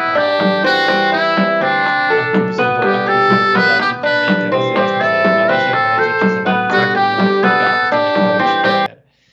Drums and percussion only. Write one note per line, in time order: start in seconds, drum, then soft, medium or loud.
0.15 high bongo soft
0.15 high conga soft
0.40 high bongo medium
0.40 low bongo medium
0.40 high conga medium
0.65 high conga soft
0.88 high bongo medium
0.88 high conga soft
1.13 high bongo soft
1.13 high conga soft
1.37 high bongo medium
1.37 high conga loud
1.86 high bongo medium
1.86 high conga soft
2.09 high bongo soft
2.09 high conga soft
2.33 high bongo medium
2.33 low bongo medium
2.33 high conga medium
2.59 high bongo soft
2.82 high bongo medium
2.82 high conga soft
3.06 high bongo soft
3.06 high conga soft
3.30 high bongo medium
3.30 high conga loud
3.55 high bongo soft
3.55 high conga loud
3.55 low conga medium
3.79 high bongo medium
3.79 high conga soft
3.79 low conga medium
4.03 high bongo soft
4.03 high conga soft
4.28 high bongo medium
4.28 low bongo medium
4.28 high conga medium
4.76 high bongo medium
4.76 high conga soft
5.00 high bongo soft
5.00 high conga soft
5.24 high bongo medium
5.24 high conga loud
5.73 high bongo medium
5.73 high conga soft
5.97 high bongo soft
5.97 high conga soft
6.21 high bongo medium
6.21 low bongo medium
6.21 high conga medium
6.46 high bongo soft
6.46 high conga medium
6.70 high bongo medium
6.94 high bongo soft
6.94 high conga soft
7.18 high bongo medium
7.18 high conga loud
7.43 high bongo soft
7.43 high conga medium
7.43 low conga medium
7.67 high bongo medium
7.67 high conga soft
7.91 high bongo soft
7.91 high conga soft
8.15 high bongo medium
8.15 low bongo medium
8.15 high conga medium
8.64 high bongo medium
8.64 high conga soft